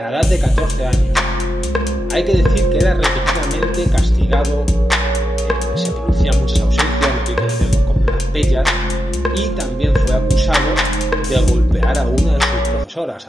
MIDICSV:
0, 0, Header, 1, 4, 480
1, 0, Start_track
1, 0, Key_signature, -4, "minor"
1, 0, Tempo, 468750
1, 233, Time_signature, 4, 2, 24, 8
1, 13152, End_track
2, 0, Start_track
2, 0, Title_t, "Analog synth pad"
2, 0, Program_c, 0, 89
2, 0, Note_on_c, 0, 58, 76
2, 0, Note_on_c, 0, 68, 72
2, 0, Note_on_c, 0, 73, 87
2, 195, Note_off_c, 0, 68, 0
2, 196, Note_off_c, 0, 58, 0
2, 196, Note_off_c, 0, 73, 0
2, 235, Note_on_c, 0, 56, 80
2, 236, Note_on_c, 0, 65, 74
2, 236, Note_on_c, 0, 72, 91
2, 4036, Note_off_c, 0, 56, 0
2, 4036, Note_off_c, 0, 65, 0
2, 4036, Note_off_c, 0, 72, 0
2, 4075, Note_on_c, 0, 73, 88
2, 4076, Note_on_c, 0, 58, 82
2, 4076, Note_on_c, 0, 68, 73
2, 7876, Note_off_c, 0, 58, 0
2, 7876, Note_off_c, 0, 68, 0
2, 7876, Note_off_c, 0, 73, 0
2, 7914, Note_on_c, 0, 56, 80
2, 7914, Note_on_c, 0, 72, 84
2, 7915, Note_on_c, 0, 65, 72
2, 9815, Note_off_c, 0, 65, 0
2, 9833, Note_on_c, 0, 63, 71
2, 11715, Note_off_c, 0, 56, 0
2, 11715, Note_off_c, 0, 72, 0
2, 11734, Note_off_c, 0, 63, 0
2, 11754, Note_on_c, 0, 58, 81
2, 11754, Note_on_c, 0, 68, 71
2, 11755, Note_on_c, 0, 73, 88
2, 13152, Note_off_c, 0, 58, 0
2, 13152, Note_off_c, 0, 68, 0
2, 13152, Note_off_c, 0, 73, 0
2, 13152, End_track
3, 0, Start_track
3, 0, Title_t, "808-style bass"
3, 0, Program_c, 1, 38
3, 233, Note_on_c, 1, 29, 105
3, 464, Note_off_c, 1, 29, 0
3, 473, Note_on_c, 1, 29, 107
3, 934, Note_off_c, 1, 29, 0
3, 954, Note_on_c, 1, 29, 112
3, 1674, Note_on_c, 1, 36, 102
3, 1690, Note_off_c, 1, 29, 0
3, 2034, Note_on_c, 1, 29, 99
3, 2050, Note_off_c, 1, 36, 0
3, 2376, Note_off_c, 1, 29, 0
3, 2393, Note_on_c, 1, 29, 111
3, 2508, Note_off_c, 1, 29, 0
3, 2514, Note_on_c, 1, 29, 107
3, 2859, Note_off_c, 1, 29, 0
3, 2874, Note_on_c, 1, 29, 110
3, 3913, Note_off_c, 1, 29, 0
3, 3954, Note_on_c, 1, 29, 101
3, 4069, Note_off_c, 1, 29, 0
3, 4074, Note_on_c, 1, 34, 109
3, 4304, Note_off_c, 1, 34, 0
3, 4313, Note_on_c, 1, 34, 110
3, 4774, Note_off_c, 1, 34, 0
3, 4794, Note_on_c, 1, 34, 112
3, 5873, Note_on_c, 1, 53, 102
3, 5889, Note_off_c, 1, 34, 0
3, 6055, Note_on_c, 1, 34, 99
3, 6070, Note_off_c, 1, 53, 0
3, 6225, Note_off_c, 1, 34, 0
3, 6232, Note_on_c, 1, 34, 109
3, 6348, Note_off_c, 1, 34, 0
3, 6354, Note_on_c, 1, 34, 102
3, 6699, Note_off_c, 1, 34, 0
3, 6714, Note_on_c, 1, 34, 111
3, 7554, Note_on_c, 1, 46, 98
3, 7569, Note_off_c, 1, 34, 0
3, 7782, Note_off_c, 1, 46, 0
3, 7794, Note_on_c, 1, 34, 104
3, 7909, Note_off_c, 1, 34, 0
3, 7914, Note_on_c, 1, 29, 108
3, 8144, Note_off_c, 1, 29, 0
3, 8153, Note_on_c, 1, 29, 107
3, 8614, Note_off_c, 1, 29, 0
3, 8633, Note_on_c, 1, 29, 109
3, 9352, Note_on_c, 1, 36, 103
3, 9368, Note_off_c, 1, 29, 0
3, 9713, Note_on_c, 1, 29, 104
3, 9728, Note_off_c, 1, 36, 0
3, 10055, Note_off_c, 1, 29, 0
3, 10073, Note_on_c, 1, 29, 109
3, 10188, Note_off_c, 1, 29, 0
3, 10193, Note_on_c, 1, 29, 107
3, 10539, Note_off_c, 1, 29, 0
3, 10554, Note_on_c, 1, 29, 110
3, 11593, Note_off_c, 1, 29, 0
3, 11634, Note_on_c, 1, 29, 100
3, 11749, Note_off_c, 1, 29, 0
3, 11753, Note_on_c, 1, 34, 113
3, 11984, Note_off_c, 1, 34, 0
3, 11993, Note_on_c, 1, 34, 109
3, 12454, Note_off_c, 1, 34, 0
3, 12473, Note_on_c, 1, 34, 112
3, 13152, Note_off_c, 1, 34, 0
3, 13152, End_track
4, 0, Start_track
4, 0, Title_t, "Drums"
4, 233, Note_on_c, 9, 42, 92
4, 234, Note_on_c, 9, 36, 117
4, 234, Note_on_c, 9, 49, 107
4, 335, Note_off_c, 9, 42, 0
4, 336, Note_off_c, 9, 36, 0
4, 336, Note_off_c, 9, 49, 0
4, 473, Note_on_c, 9, 36, 102
4, 575, Note_off_c, 9, 36, 0
4, 593, Note_on_c, 9, 37, 74
4, 695, Note_off_c, 9, 37, 0
4, 715, Note_on_c, 9, 42, 83
4, 817, Note_off_c, 9, 42, 0
4, 952, Note_on_c, 9, 42, 76
4, 954, Note_on_c, 9, 36, 100
4, 1054, Note_off_c, 9, 42, 0
4, 1056, Note_off_c, 9, 36, 0
4, 1194, Note_on_c, 9, 39, 108
4, 1196, Note_on_c, 9, 42, 87
4, 1296, Note_off_c, 9, 39, 0
4, 1299, Note_off_c, 9, 42, 0
4, 1434, Note_on_c, 9, 42, 71
4, 1537, Note_off_c, 9, 42, 0
4, 1673, Note_on_c, 9, 42, 86
4, 1776, Note_off_c, 9, 42, 0
4, 1793, Note_on_c, 9, 37, 95
4, 1896, Note_off_c, 9, 37, 0
4, 1912, Note_on_c, 9, 42, 83
4, 2014, Note_off_c, 9, 42, 0
4, 2153, Note_on_c, 9, 42, 91
4, 2255, Note_off_c, 9, 42, 0
4, 2393, Note_on_c, 9, 36, 100
4, 2495, Note_off_c, 9, 36, 0
4, 2513, Note_on_c, 9, 37, 75
4, 2514, Note_on_c, 9, 36, 99
4, 2616, Note_off_c, 9, 36, 0
4, 2616, Note_off_c, 9, 37, 0
4, 2635, Note_on_c, 9, 42, 83
4, 2738, Note_off_c, 9, 42, 0
4, 2872, Note_on_c, 9, 42, 75
4, 2874, Note_on_c, 9, 36, 95
4, 2974, Note_off_c, 9, 42, 0
4, 2976, Note_off_c, 9, 36, 0
4, 3114, Note_on_c, 9, 39, 109
4, 3117, Note_on_c, 9, 42, 87
4, 3217, Note_off_c, 9, 39, 0
4, 3219, Note_off_c, 9, 42, 0
4, 3353, Note_on_c, 9, 39, 99
4, 3354, Note_on_c, 9, 42, 43
4, 3435, Note_off_c, 9, 42, 0
4, 3435, Note_on_c, 9, 42, 57
4, 3455, Note_off_c, 9, 39, 0
4, 3514, Note_off_c, 9, 42, 0
4, 3514, Note_on_c, 9, 42, 75
4, 3593, Note_off_c, 9, 42, 0
4, 3593, Note_on_c, 9, 42, 86
4, 3696, Note_off_c, 9, 42, 0
4, 3713, Note_on_c, 9, 37, 95
4, 3815, Note_off_c, 9, 37, 0
4, 3831, Note_on_c, 9, 46, 79
4, 3933, Note_off_c, 9, 46, 0
4, 3954, Note_on_c, 9, 36, 92
4, 4057, Note_off_c, 9, 36, 0
4, 4073, Note_on_c, 9, 42, 93
4, 4074, Note_on_c, 9, 36, 120
4, 4175, Note_off_c, 9, 42, 0
4, 4176, Note_off_c, 9, 36, 0
4, 4313, Note_on_c, 9, 36, 98
4, 4415, Note_off_c, 9, 36, 0
4, 4433, Note_on_c, 9, 37, 73
4, 4536, Note_off_c, 9, 37, 0
4, 4555, Note_on_c, 9, 42, 83
4, 4657, Note_off_c, 9, 42, 0
4, 4792, Note_on_c, 9, 42, 77
4, 4794, Note_on_c, 9, 36, 98
4, 4894, Note_off_c, 9, 42, 0
4, 4896, Note_off_c, 9, 36, 0
4, 5034, Note_on_c, 9, 39, 108
4, 5036, Note_on_c, 9, 42, 88
4, 5136, Note_off_c, 9, 39, 0
4, 5138, Note_off_c, 9, 42, 0
4, 5273, Note_on_c, 9, 42, 70
4, 5375, Note_off_c, 9, 42, 0
4, 5512, Note_on_c, 9, 42, 86
4, 5614, Note_off_c, 9, 42, 0
4, 5631, Note_on_c, 9, 37, 96
4, 5734, Note_off_c, 9, 37, 0
4, 5750, Note_on_c, 9, 42, 79
4, 5852, Note_off_c, 9, 42, 0
4, 5992, Note_on_c, 9, 42, 90
4, 6095, Note_off_c, 9, 42, 0
4, 6233, Note_on_c, 9, 36, 98
4, 6335, Note_off_c, 9, 36, 0
4, 6354, Note_on_c, 9, 36, 100
4, 6456, Note_off_c, 9, 36, 0
4, 6476, Note_on_c, 9, 42, 84
4, 6578, Note_off_c, 9, 42, 0
4, 6713, Note_on_c, 9, 42, 76
4, 6714, Note_on_c, 9, 36, 96
4, 6815, Note_off_c, 9, 42, 0
4, 6816, Note_off_c, 9, 36, 0
4, 6954, Note_on_c, 9, 39, 109
4, 6956, Note_on_c, 9, 42, 86
4, 7056, Note_off_c, 9, 39, 0
4, 7059, Note_off_c, 9, 42, 0
4, 7193, Note_on_c, 9, 39, 102
4, 7194, Note_on_c, 9, 42, 68
4, 7295, Note_off_c, 9, 39, 0
4, 7297, Note_off_c, 9, 42, 0
4, 7435, Note_on_c, 9, 42, 84
4, 7537, Note_off_c, 9, 42, 0
4, 7554, Note_on_c, 9, 37, 99
4, 7656, Note_off_c, 9, 37, 0
4, 7672, Note_on_c, 9, 46, 81
4, 7774, Note_off_c, 9, 46, 0
4, 7794, Note_on_c, 9, 36, 95
4, 7897, Note_off_c, 9, 36, 0
4, 7912, Note_on_c, 9, 42, 93
4, 7914, Note_on_c, 9, 36, 118
4, 8015, Note_off_c, 9, 42, 0
4, 8016, Note_off_c, 9, 36, 0
4, 8153, Note_on_c, 9, 36, 99
4, 8255, Note_off_c, 9, 36, 0
4, 8273, Note_on_c, 9, 37, 74
4, 8375, Note_off_c, 9, 37, 0
4, 8396, Note_on_c, 9, 42, 84
4, 8498, Note_off_c, 9, 42, 0
4, 8632, Note_on_c, 9, 42, 74
4, 8634, Note_on_c, 9, 36, 100
4, 8734, Note_off_c, 9, 42, 0
4, 8736, Note_off_c, 9, 36, 0
4, 8874, Note_on_c, 9, 39, 114
4, 8876, Note_on_c, 9, 42, 89
4, 8976, Note_off_c, 9, 39, 0
4, 8979, Note_off_c, 9, 42, 0
4, 9114, Note_on_c, 9, 42, 71
4, 9217, Note_off_c, 9, 42, 0
4, 9354, Note_on_c, 9, 42, 84
4, 9457, Note_off_c, 9, 42, 0
4, 9473, Note_on_c, 9, 37, 92
4, 9576, Note_off_c, 9, 37, 0
4, 9592, Note_on_c, 9, 42, 80
4, 9694, Note_off_c, 9, 42, 0
4, 9833, Note_on_c, 9, 42, 91
4, 9936, Note_off_c, 9, 42, 0
4, 10073, Note_on_c, 9, 36, 99
4, 10175, Note_off_c, 9, 36, 0
4, 10193, Note_on_c, 9, 36, 102
4, 10194, Note_on_c, 9, 37, 74
4, 10296, Note_off_c, 9, 36, 0
4, 10296, Note_off_c, 9, 37, 0
4, 10315, Note_on_c, 9, 42, 83
4, 10417, Note_off_c, 9, 42, 0
4, 10553, Note_on_c, 9, 42, 75
4, 10554, Note_on_c, 9, 36, 97
4, 10655, Note_off_c, 9, 42, 0
4, 10656, Note_off_c, 9, 36, 0
4, 10794, Note_on_c, 9, 39, 110
4, 10797, Note_on_c, 9, 42, 90
4, 10897, Note_off_c, 9, 39, 0
4, 10899, Note_off_c, 9, 42, 0
4, 11032, Note_on_c, 9, 39, 101
4, 11033, Note_on_c, 9, 42, 45
4, 11113, Note_off_c, 9, 42, 0
4, 11113, Note_on_c, 9, 42, 57
4, 11135, Note_off_c, 9, 39, 0
4, 11193, Note_off_c, 9, 42, 0
4, 11193, Note_on_c, 9, 42, 72
4, 11273, Note_off_c, 9, 42, 0
4, 11273, Note_on_c, 9, 42, 84
4, 11375, Note_off_c, 9, 42, 0
4, 11391, Note_on_c, 9, 37, 97
4, 11494, Note_off_c, 9, 37, 0
4, 11511, Note_on_c, 9, 46, 79
4, 11613, Note_off_c, 9, 46, 0
4, 11634, Note_on_c, 9, 36, 95
4, 11736, Note_off_c, 9, 36, 0
4, 11753, Note_on_c, 9, 36, 115
4, 11753, Note_on_c, 9, 42, 94
4, 11855, Note_off_c, 9, 42, 0
4, 11856, Note_off_c, 9, 36, 0
4, 11993, Note_on_c, 9, 36, 98
4, 12095, Note_off_c, 9, 36, 0
4, 12112, Note_on_c, 9, 37, 72
4, 12215, Note_off_c, 9, 37, 0
4, 12235, Note_on_c, 9, 42, 83
4, 12337, Note_off_c, 9, 42, 0
4, 12471, Note_on_c, 9, 42, 77
4, 12473, Note_on_c, 9, 36, 98
4, 12574, Note_off_c, 9, 42, 0
4, 12576, Note_off_c, 9, 36, 0
4, 12712, Note_on_c, 9, 39, 109
4, 12715, Note_on_c, 9, 42, 90
4, 12815, Note_off_c, 9, 39, 0
4, 12817, Note_off_c, 9, 42, 0
4, 12953, Note_on_c, 9, 42, 69
4, 13056, Note_off_c, 9, 42, 0
4, 13152, End_track
0, 0, End_of_file